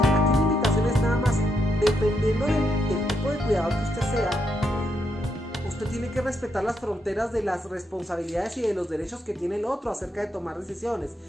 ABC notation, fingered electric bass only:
X:1
M:4/4
L:1/8
Q:1/4=98
K:Ab
V:1 name="Fingered electric bass" clef=bass
A,,,2 A,,, A,,, A,,, A,,, G,,, G,,, | A,,,2 A,,, A,,, A,,, A,,, G,,, F,,,- | F,,,2 F,,, F,,, F,,, F,,, F,,, =D,, | E,,2 E,, E,, E,, E,, D,, =D,, |]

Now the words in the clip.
Aquí limitaciones nada más, dependiendo del, del tipo de cuidador que usted sea usted tiene que respetar las fronteras de las responsabilidades y de los derechos que tiene el otro acerca de tomar decisiones.